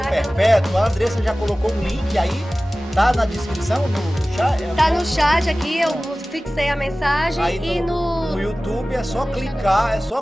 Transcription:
Already playing: F#3 G#3 C#4 C#5
0.03 C#2, closed hi-hat
0.24 A#4, closed hi-hat
0.35 F#2
0.45 closed hi-hat
0.56 F#2
0.65 C#5, snare, clap, closed hi-hat
0.86 B4, kick, closed hi-hat
0.90 closed hi-hat
0.93 closed hi-hat
1.07 A#4, closed hi-hat
1.18 C#2, kick
1.27 B4, closed hi-hat
1.48 kick, closed hi-hat
1.59 C#5
1.69 closed hi-hat
1.80 G#1
1.90 closed hi-hat
2.01 C#2 C#5
2.10 snare, closed hi-hat
2.21 C#5
2.31 F#2, snare, clap, closed hi-hat
2.51 F5, kick, closed hi-hat
2.55 closed hi-hat
2.59 closed hi-hat
2.72 C#2, closed hi-hat
2.93 kick, closed hi-hat
3.14 C#2 B3 G#4, kick, closed hi-hat
3.34 C#2, closed hi-hat
3.55 F4, closed hi-hat
3.66 F#2
3.76 closed hi-hat
3.87 F#2
3.96 G#4, snare, clap, closed hi-hat
4.17 F#4, kick, closed hi-hat
4.21 closed hi-hat
4.24 closed hi-hat
4.38 F4, closed hi-hat
4.49 C#2, kick
4.59 F#4, closed hi-hat
4.79 kick, closed hi-hat
4.90 G#4
5.00 closed hi-hat
5.11 G#1
5.21 closed hi-hat
5.32 C#2 F#4
5.41 snare, closed hi-hat
5.53 F4
5.62 snare, clap, closed hi-hat
5.83 C#4, closed hi-hat
5.86 closed hi-hat
5.90 closed hi-hat
6.03 closed hi-hat
6.24 closed hi-hat
6.45 D#1 F#3 A#3 D#4 A#4
6.86 F#4
7.28 A#4
7.48 G#4
7.69 F#4
7.90 G#4
8.21 A#4
8.63 A#4
8.84 A#4
9.14 C#5
9.76 F1 F3 C#4 C#5

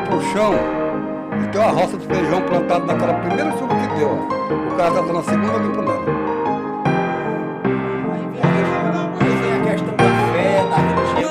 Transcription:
Already playing: G4 G5
0.12 D#3 G3 C#4 A#4 A#5
0.52 D#2 D#3 D#4 C5 D#5
0.92 D#3 G#3 C4
1.32 G#1 G#2
1.71 D#3 G#3 C4
2.10 D#2 D#3
2.31 C#4 C#5
2.51 D#3 G3 A#3 C4 C5
2.70 C#4 C#5
2.90 A#1 A#2 D#4 D#5
3.10 F4 F5
3.30 D#3 G3 A#3 G4 G5
3.51 A#4 A#5
3.70 G#1 G#2 G#4 G#5
3.90 A#4 A#5
4.10 D#3 G#3 C4
4.30 C5 C6
4.50 D#2 D#3
4.70 C#5 C#6
4.90 D#3 G#3 C4 C5 C6
5.27 G#1 G#2 D#5 D#6
5.48 C#5 C#6
5.68 D#3 G#3 C4
5.87 C5 C6
6.07 D#2 D#3
6.27 A#4 A#5
6.46 D#3 G#3 C4 G#4 G#5
6.85 F1 F2 G4 G5
7.25 F3 A3 D#4
7.64 C2 C3
8.04 F3 A3 D#4
8.43 F1 F2
8.82 F3 A3 D#4
9.20 C2 C3
9.60 F3 A3 D#4
9.99 A#1 A#2 G4 G5
10.19 G#4 G#5
10.39 F3 A#3 D4
10.58 A#4 A#5
10.77 F1 F2
10.97 C5 C6
11.16 F3 A#3 D4 A#4 A#5

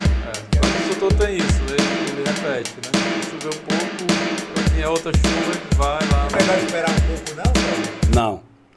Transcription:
0.05 kick, closed hi-hat
0.34 closed hi-hat
0.53 kick, closed hi-hat
0.63 snare, closed hi-hat
0.92 closed hi-hat
1.10 kick, closed hi-hat
1.21 closed hi-hat
1.39 snare
1.49 kick, closed hi-hat
1.68 closed hi-hat
1.78 snare, closed hi-hat
2.07 closed hi-hat
2.26 snare, closed hi-hat
2.36 closed hi-hat
2.65 closed hi-hat
2.83 closed hi-hat
2.94 snare, closed hi-hat
3.22 closed hi-hat
3.41 closed hi-hat
3.52 closed hi-hat
3.70 snare
3.80 closed hi-hat
3.99 closed hi-hat
4.09 snare, closed hi-hat
4.38 closed hi-hat
4.56 snare, closed hi-hat
4.67 kick, closed hi-hat, shaker
4.85 shaker
4.96 closed hi-hat, shaker
5.14 kick, closed hi-hat, shaker
5.24 snare, closed hi-hat, shaker
5.43 shaker
5.53 closed hi-hat
5.72 kick, closed hi-hat, shaker
5.82 closed hi-hat, shaker
6.01 snare, shaker
6.11 kick, closed hi-hat
6.29 closed hi-hat, shaker
6.40 snare, closed hi-hat, shaker
6.58 shaker
6.68 closed hi-hat, shaker
6.87 snare, closed hi-hat, shaker
6.97 kick, closed hi-hat, shaker
7.16 shaker
7.26 closed hi-hat, shaker
7.45 kick, closed hi-hat, shaker
7.55 snare, closed hi-hat, shaker
7.74 shaker
7.84 closed hi-hat
8.03 kick, closed hi-hat, shaker
8.13 kick, closed hi-hat, shaker

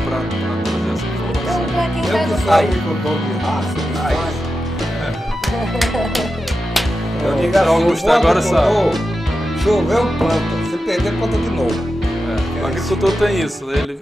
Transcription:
Already playing: A1 A2 E3 A3 B3 E4
0.00 C#4
0.30 F#2 A2 E3, ride
0.65 E2 A2 F#3, snare, ride
0.98 A#1 A2 F#3, ride
1.03 G4
1.19 A4
1.34 B1 B2 D#3 F#3 A3 C#4, kick, ride
1.53 B4
1.68 B1 B2 F#3 G5, ride
2.03 F#2 B2 G#3 F#5, snare, ride
2.37 F#2 B2 G#3, kick, ride
2.71 G#2 B2 F#3, kick, ride
3.06 G#2 B2 F#3, ride
3.40 F#2 B2 G#3, snare
3.60 snare
3.75 D#2 B2 G#3, snare
3.94 snare
4.09 E1 E2 B2 E3 D4 F#4 G#4, kick, crash
4.44 D4 F#4 G#4, ride
4.64 snare
4.77 A1 A2 E3 A3 D4 F#4 G#4, snare, ride
5.13 D4 F#4 G#4 G5, muted overdriven electric guitar stroke, ride
5.31 B5
5.45 A#1 A#2 F3 A#3 D4 F#4 G#4 G5, kick, ride
5.67 E5
5.81 E1 E2 B2 E3 D4 F#4 G#4 E5, kick, ride
6.16 E1 E2 B2 D4 F#4 G#4, snare, ride
6.49 A#1 A#2 F3 A#3 D4 F#4 G#4, kick, ride
6.85 A1 A2 E3 A3 C#4 G4 B4, kick, ride
7.19 C#4 G4 B4, ride
7.53 D2 D3 A3 C#4 D4 G4 B4, snare, ride
7.88 C#4 G4 C#5 G5, muted overdriven electric guitar stroke, muted picked electric bass stroke, ride
8.08 E5
8.22 D#2 D#3 A#3 C#4 D#4 G4 B4, kick, ride
8.44 A4
8.57 A1 A2 E3 A3 C#4 G4 B4, kick, ride
8.62 B4
8.79 A4
8.92 A1 A2 E3 C#4 G4 B4, snare, ride
9.14 E4
9.26 D#2 D#3 A#3 C#4 D#4 G4 B4, kick, ride
9.31 G4
9.47 E4
9.60 E1 E2 B2 E3 D4 F#4 G#4, kick, ride
9.65 D4
9.95 D4 F#4 G#4, ride
10.29 A1 A2 E3 A3 D4 F#4 G#4, snare, ride
10.34 E4
10.64 D4 F#4 G#4, muted overdriven electric guitar stroke, ride
10.98 A#1 A#2 F3 A#3 D4 F#4 G#4, kick, ride
11.33 E1 E2 B2 E3 D4 F#4 G#4, kick, ride
11.68 E1 E2 B2 D4 F#4 G#4, snare, ride
12.02 A#1 A#2 F3 A#3 D4 F#4 G#4, kick, ride
12.36 E1 E2 B2 E3 D4 F#4 G#4, kick, ride
12.70 D4 F#4 G#4, ride
13.04 A1 A2 E3 A3 D4 F#4 G#4, snare, ride
13.39 D4 F#4 G#4, muted picked electric bass stroke, muted overdriven electric guitar stroke, ride
13.75 E2 E3 B3 D4 E4 F#4 G4 B4, kick, ride

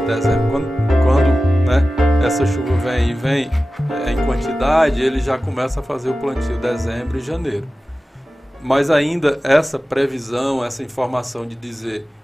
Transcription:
Already playing: C#4 G4 A4 A#4 F5
0.08 A2
0.24 A2 C#4 G4 A4 A#4 F5
0.35 A2
0.62 A2
0.79 A2
0.89 D2 D4 F4 G4 C5 E5
1.16 D4 F4 G4 C5 E5
1.44 F2
1.71 D2
1.98 D2 D4 A4 C5 F5
2.25 D4 A4 C5 F5
2.42 G2
2.53 F2
2.70 F2
2.97 D2
3.08 D3
3.25 D3
3.52 D2
3.79 D3
3.89 D4 A4 C5 F5
4.06 F1
4.16 G1 A#3 G4 A4 F5
4.44 A#3 G4 A4 F5
4.61 F1
4.72 G1
4.88 G1
5.15 A1
5.26 G2
5.43 G2
5.70 G1
6.07 A#3 G4 A4 F5
6.35 C2 A#3 E4 A4 D5
6.62 A#3 E4 A4 E5
6.79 E2
6.90 D2
7.06 D2
7.33 C2
7.44 C3
7.61 C3
7.88 C2
8.15 C3
8.25 A#3 E4 A4 D5
8.43 G1
8.53 A1 A#3 F4 G4 C#5
8.80 A#3 F4 G4 C#5
8.97 G1
9.08 A1
9.24 A1
9.52 A1
9.63 A2
9.79 A2
10.07 A1
10.43 A#3 F4 G4 A#4

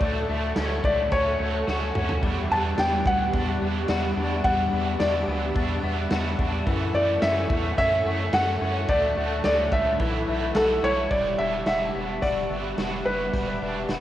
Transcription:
Already playing: C#4 F#4 A4 D5 C#6
0.00 D2 D3 F#3 A3 F#5, kick, ride
0.05 F#4
0.29 D2 A3
0.56 D2 C#4, snare, ride, tambourine
0.84 C#2 A3 D5, kick
1.11 D2 F#3 A3 C#4 F#4 C#5, kick, ride
1.39 D2 A3
1.67 D2 F#3 A3 C#4 F#4, snare
1.95 D2 C#4, mid tom
2.09 floor tom
2.21 E2 E3 G3 D4 E5 D6, kick, crash
2.26 E4 F#4
2.51 E2 B3 A5
2.78 E2 D4 G5, snare, ride, tambourine
3.06 D2 B3 F#5, kick
3.32 E2 G3 D4 E4 F#4, kick, ride
3.62 E2 B3
3.88 E2 G3 D4 E4 F#4 D5, snare, ride, tambourine
4.17 E2 D4
4.43 E2 E3 G3 D4 F#5, kick, ride
4.48 E4 F#4
4.73 E2 B3
5.00 E2 D4 D5, snare, ride, tambourine
5.28 D2 B3
5.55 E2 G3 D4 E4 F#4, kick, ride
5.83 E2 B3
6.10 E2 G3 D4 E4 F#4, snare, ride, tambourine
6.39 E2 D4, kick
6.66 F#2 C#3 E3 A3 C#4 F#4 A4 F#5 C#6, kick, ride
6.94 F#2 A3 D5
7.22 F#2 C#4 E5, snare, ride, tambourine
7.49 E2 E3 A3 C#4 F#4, kick
7.77 F#2 E3 A3 C#4 F#4 E5, kick, ride
8.05 F#2 A3
8.32 F#2 E3 A3 C#4 F#4 F#5, snare, ride, tambourine
8.61 F#2 C#4
8.87 D2 D3 F#3 A3 D5 C#6, kick, ride
8.93 F#4
9.17 D2 A3
9.44 D2 C#4 D5, snare, ride, tambourine
9.71 C#2 A3 E5, kick
9.99 B1 E3 A3 E4 E5 B5, kick, ride
10.03 F#4
10.27 B1 A3
10.55 B1 E3 A3 E4 F#4 A4, snare, ride, tambourine
10.59 F#4
10.83 B1 E4 C#5
11.11 E1 E3 G3 D4 E4 F#4 D5 E5 F#5 D6, kick, crash
11.38 E1 D4 E4 F#4 E5
11.43 D4
11.66 E1 F#4 E5 F#5, snare, closed hi-hat
11.85 A5
11.94 E1 B3
12.22 E1 G3 D4 E4 F#4 D5, kick, closed hi-hat
12.50 G1 B3
12.77 E1 G3 D4 E4 F#4, snare, closed hi-hat
12.81 F#4
13.05 F#1 B3 B4
13.33 E1 E3 G3 D4, kick, closed hi-hat
13.37 E4 F#4
13.61 E1 D4
13.89 E1 F#4, snare, closed hi-hat

